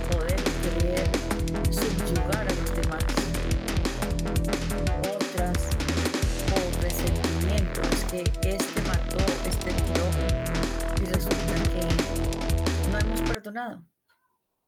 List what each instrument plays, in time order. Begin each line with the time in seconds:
Already playing: detuned saw bass E1, ambient pad E4 B4 E5
0.04 shaker
0.12 kick, closed hi-hat
0.21 closed hi-hat
0.29 kick, closed hi-hat, shaker
0.38 snare, closed hi-hat, shaker
0.46 detuned saw bass E1, snare, closed hi-hat
0.55 closed hi-hat
0.63 snare, closed hi-hat, shaker
0.72 closed hi-hat
0.80 detuned saw bass E1, ambient pad D5, kick, closed hi-hat
0.97 snare, closed hi-hat, shaker
1.05 kick
1.14 snare, closed hi-hat
1.31 wobble bass E1, snare, closed hi-hat, shaker
1.39 kick, shaker
1.48 closed hi-hat
1.56 closed hi-hat
1.65 kick, closed hi-hat, shaker
1.73 closed hi-hat, shaker
1.82 snare, closed hi-hat
1.90 snare, closed hi-hat
1.99 closed hi-hat, shaker
2.07 closed hi-hat
2.16 wobble bass D2, kick, closed hi-hat
2.33 detuned saw bass F1, snare, closed hi-hat, shaker
2.50 snare, closed hi-hat
2.66 closed hi-hat, shaker
2.75 shaker
2.83 kick, closed hi-hat
2.92 closed hi-hat
3.00 kick, closed hi-hat, shaker
3.09 snare, closed hi-hat, shaker
3.17 wobble bass E1, snare, closed hi-hat
3.26 closed hi-hat
3.34 detuned saw bass E1, snare, closed hi-hat, shaker
3.43 closed hi-hat
3.51 detuned saw bass E1, kick, closed hi-hat
3.68 snare, closed hi-hat, shaker
3.77 kick
3.85 snare, closed hi-hat
4.02 wobble bass E1, snare, closed hi-hat, shaker
4.11 kick, shaker
4.19 closed hi-hat
4.28 closed hi-hat
4.36 kick, closed hi-hat, shaker
4.45 closed hi-hat, shaker
4.53 snare, closed hi-hat
4.61 snare, closed hi-hat
4.70 closed hi-hat, shaker
4.78 closed hi-hat
4.87 wobble bass D2, kick, closed hi-hat
5.04 snare, closed hi-hat, shaker
5.12 shaker
5.21 snare, closed hi-hat
5.38 wobble bass F1, kick, closed hi-hat, shaker
5.46 shaker
5.55 detuned saw bass D2, kick, closed hi-hat
5.63 closed hi-hat
5.72 kick, closed hi-hat, shaker
5.80 snare, closed hi-hat, shaker
5.88 detuned saw bass E2, snare, closed hi-hat
5.97 snare, closed hi-hat
6.05 snare, closed hi-hat, shaker
6.14 snare, closed hi-hat
6.22 detuned saw bass E1, ambient pad E4 B4 E5, kick, closed hi-hat, crash
6.39 closed hi-hat, shaker
6.48 kick, snare
6.56 snare, closed hi-hat
6.73 detuned saw bass E1, closed hi-hat, shaker
6.82 kick, shaker
6.90 closed hi-hat
6.99 snare, closed hi-hat
7.07 detuned saw bass E2, kick, closed hi-hat, shaker
7.16 closed hi-hat, shaker
7.24 snare, closed hi-hat
7.33 closed hi-hat
7.41 closed hi-hat, shaker
7.50 closed hi-hat
7.58 detuned saw bass E1, kick, closed hi-hat
7.75 closed hi-hat, shaker
7.84 snare
7.92 snare, closed hi-hat
8.09 closed hi-hat, shaker
8.17 shaker
8.26 kick, closed hi-hat
8.34 closed hi-hat
8.43 kick, closed hi-hat, shaker
8.51 closed hi-hat, shaker
8.60 snare, closed hi-hat
8.68 snare, closed hi-hat
8.77 detuned saw bass E1, snare, closed hi-hat, shaker
8.85 snare, closed hi-hat
8.94 detuned saw bass E1, kick, closed hi-hat
9.11 closed hi-hat, shaker
9.19 kick, snare
9.28 snare, closed hi-hat
9.44 detuned saw bass E1, closed hi-hat, shaker
9.53 kick, shaker
9.61 closed hi-hat
9.70 snare, closed hi-hat
9.78 detuned saw bass E2, kick, closed hi-hat, shaker
9.87 closed hi-hat, shaker
9.95 snare, closed hi-hat
10.04 closed hi-hat
10.12 closed hi-hat, shaker
10.21 closed hi-hat
10.29 detuned saw bass E1, kick, closed hi-hat
10.46 closed hi-hat, shaker
10.55 snare
10.63 snare, closed hi-hat
10.80 detuned saw bass E1, closed hi-hat, shaker
10.89 shaker
10.97 kick, closed hi-hat
11.06 closed hi-hat
11.14 wobble bass E1, kick, closed hi-hat, shaker
11.22 closed hi-hat, shaker
11.31 snare, closed hi-hat
11.39 snare, closed hi-hat
11.48 snare, closed hi-hat, shaker
11.56 snare, closed hi-hat
11.65 detuned saw bass E1, ambient pad A5, kick, closed hi-hat
11.82 closed hi-hat, shaker
11.90 kick, snare
11.99 snare, closed hi-hat
12.16 detuned saw bass E1, closed hi-hat, shaker
12.24 kick, shaker
12.33 closed hi-hat
12.41 snare, closed hi-hat
12.50 detuned saw bass E2, kick, closed hi-hat, shaker
12.58 closed hi-hat, shaker
12.66 snare, closed hi-hat
12.75 closed hi-hat
12.84 closed hi-hat, shaker
12.92 closed hi-hat
13.00 detuned saw bass E1, kick, closed hi-hat
13.17 closed hi-hat, shaker
13.26 snare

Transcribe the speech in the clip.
poder y querer subyugar a los demás. Otras por resentimiento, es que este mató, este tiró y resulta que no hemos perdonado.